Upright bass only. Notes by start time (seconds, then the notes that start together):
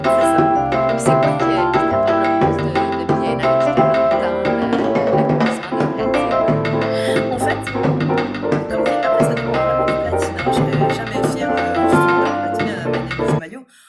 Already playing: F2
0.55 C2
1.06 C2
1.90 G2
2.41 F2
3.26 C2
3.76 E2
4.61 A1
5.12 D2
5.97 A1
6.48 A1
7.33 G#1
7.66 G#1
7.83 G1
8.68 D2
9.19 C2
10.04 F2
10.38 C2
10.55 A#1
11.41 F2
11.92 G2
12.77 C2
13.27 F2